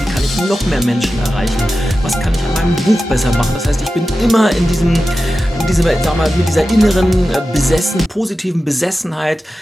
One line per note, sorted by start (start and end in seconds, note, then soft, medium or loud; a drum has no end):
0.00 0.15 F1 loud
0.00 0.13 G#3 medium
0.00 0.13 F4 medium
0.00 0.15 A#4 medium
0.07 snare medium
0.07 low woodblock medium
0.17 0.37 F1 loud
0.17 8.06 G#3 medium
0.17 8.06 F4 medium
0.17 7.11 G4 medium
0.17 kick loud
0.17 crash loud
0.17 ride medium
0.38 0.46 F4 medium
0.38 0.46 C5 medium
0.38 8.06 C5 medium
0.38 0.46 F5 medium
0.38 closed hi-hat medium
0.38 low woodblock medium
0.60 0.80 F1 medium
0.60 ride soft
0.70 4.20 G5 medium
0.82 closed hi-hat medium
1.04 1.14 G#1 loud
1.04 snare loud
1.04 ride medium
1.15 1.35 F1 loud
1.25 closed hi-hat medium
1.37 2.01 F1 loud
1.47 ride soft
1.59 1.65 F4 medium
1.59 1.65 C5 medium
1.59 1.65 F5 medium
1.59 closed hi-hat soft
1.69 open hi-hat loud
1.91 kick loud
1.91 ride medium
2.02 2.11 F1 loud
2.12 2.54 F1 loud
2.12 2.20 F4 medium
2.12 2.20 C5 medium
2.12 2.20 F5 medium
2.12 closed hi-hat medium
2.12 low woodblock medium
2.24 kick loud
2.34 ride soft
2.56 2.66 F1 loud
2.56 closed hi-hat medium
2.78 snare loud
2.78 ride medium
2.99 closed hi-hat medium
2.99 low woodblock medium
3.11 3.53 F1 loud
3.11 low woodblock medium
3.21 ride soft
3.33 3.39 F4 medium
3.33 3.39 C5 medium
3.33 3.39 F5 loud
3.33 closed hi-hat soft
3.43 open hi-hat medium
3.65 3.85 F1 loud
3.65 kick loud
3.65 ride medium
3.86 3.94 F4 medium
3.86 3.94 C5 medium
3.86 3.94 F5 medium
3.86 closed hi-hat medium
3.86 low woodblock medium
4.08 4.28 F1 medium
4.08 ride soft
4.18 7.68 F5 medium
4.30 closed hi-hat medium
4.52 4.61 G#1 medium
4.52 snare loud
4.52 ride medium
4.63 4.83 F1 loud
4.73 closed hi-hat medium
4.85 5.48 F1 loud
4.95 ride soft
5.07 5.13 F4 medium
5.07 5.13 C5 medium
5.07 5.13 F5 loud
5.07 closed hi-hat soft
5.17 open hi-hat medium
5.39 kick loud
5.39 ride medium
5.50 5.59 F1 loud
5.60 6.02 F1 loud
5.60 5.68 F4 medium
5.60 5.68 C5 medium
5.60 5.68 F5 medium
5.60 closed hi-hat medium
5.60 low woodblock medium
5.72 kick loud
5.82 ride soft
6.04 6.14 F1 loud
6.04 snare medium
6.04 closed hi-hat medium
6.16 6.35 C2 loud
6.26 snare loud
6.26 ride medium
6.37 6.57 F2 loud
6.47 closed hi-hat medium
6.47 low woodblock medium
6.59 6.79 C2 loud
6.59 low woodblock medium
6.69 ride soft
6.81 7.01 F1 loud
6.81 6.87 F4 medium
6.81 6.87 C5 medium
6.81 6.87 F5 medium
6.81 closed hi-hat soft
6.91 open hi-hat medium
7.03 7.11 C2 loud
7.03 low woodblock medium
7.12 7.33 F1 loud
7.12 8.06 A#4 medium
7.12 kick loud
7.12 ride medium
7.34 7.42 F4 medium
7.34 7.42 C5 medium
7.34 7.42 F5 medium
7.34 closed hi-hat medium
7.34 low woodblock medium
7.56 7.76 F1 loud
7.56 ride soft
7.66 8.06 G5 medium
7.78 closed hi-hat medium
7.99 8.06 G#1 loud
7.99 snare loud
7.99 ride medium